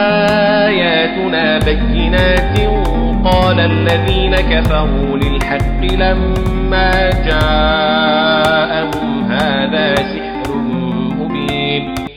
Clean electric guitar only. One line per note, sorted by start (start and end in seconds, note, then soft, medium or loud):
0.00 0.27 A3 medium
0.00 0.46 C4 medium
0.00 0.28 F5 loud
0.09 1.04 F3 medium
0.28 1.23 A3 medium
0.47 1.22 C4 medium
0.66 1.61 F4 medium
0.85 1.61 F5 medium
1.23 1.61 C4 medium
1.42 1.61 A3 medium
1.61 2.56 G3 medium
1.80 2.75 A#3 medium
1.99 2.74 D4 medium
2.18 3.13 G4 medium
2.37 3.32 G5 medium
2.75 3.50 D4 medium
2.94 3.31 A#3 medium
3.13 4.08 G3 medium
3.32 4.27 A#3 medium
3.51 4.26 D4 medium
3.70 4.65 G4 medium
3.89 4.65 G5 loud
4.27 4.65 D4 medium
4.46 4.65 A#3 medium
4.65 5.60 F3 medium
4.84 5.79 A3 medium
5.03 5.78 C4 medium
5.22 6.17 F4 medium
5.41 6.36 F5 loud
5.79 6.54 C4 medium
5.98 6.35 A3 medium
6.17 7.12 F3 medium
6.36 7.31 A3 medium
6.55 7.30 C4 medium
6.74 7.68 F4 medium
6.93 7.69 F5 medium
7.31 7.69 C4 medium
7.50 7.69 A3 medium
7.69 8.64 G3 medium
7.88 8.83 A#3 medium
8.07 8.82 D4 medium
8.26 9.21 G4 medium
8.45 9.40 G5 medium
8.83 9.58 D4 medium
9.02 9.39 A#3 medium
9.21 10.16 G3 medium
9.40 10.35 A#3 medium
9.59 10.34 D4 medium
9.78 10.73 G4 medium
9.97 10.73 G5 medium
10.35 10.73 D4 medium
10.54 10.73 A#3 medium
10.73 11.68 F3 medium
10.92 11.87 A3 medium
11.11 11.86 C4 medium
11.30 12.07 F4 medium
11.49 12.07 F5 loud
11.87 12.07 C4 medium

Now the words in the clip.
بينات قال الذين كفروا للحق لما جاءهم هذا سحر مبين